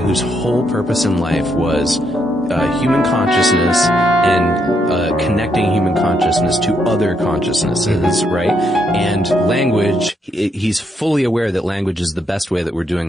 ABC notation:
X:1
M:3/4
L:1/8
Q:"Swing" 1/4=142
K:Bdor
V:1 name="Trumpet"
z6 | z6 | D E2 F2 ^E- | ^E4 z2 |
[K:Ebm] z6 | z6 | z6 | z6 |]
V:2 name="Grand piano"
z6 | z6 | z6 | z6 |
[K:Ebm] z2 g2 f g | e2 d z3 | z2 a2 g a | f2 e z3 |]
V:3 name="Grand piano"
B,,,2 [A,B,CD] z [A,B,CD] z | F,,,2 [A,B,CD] z [A,B,CD] z | F,,,2 [A,B,CD] z [A,B,CD] z | ^A,,,2 [F,G,^A,D] z [F,G,A,D] z |
[K:Ebm] [E,,E,]2 [F,G,A,DE] z [F,G,A,DE] z | B,,,2 [F,G,A,DE] z [F,G,A,DE] z | B,,,2 [F,G,A,DE] z [F,G,A,DE] z | B,,,2 [F,G,A,DE] z [F,G,A,DE] z |]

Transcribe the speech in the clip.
whose whole purpose in life was uh, human consciousness and uh, connecting human consciousness to other consciousnesses, right? And language, he, he's fully aware that language is the best way that we're doing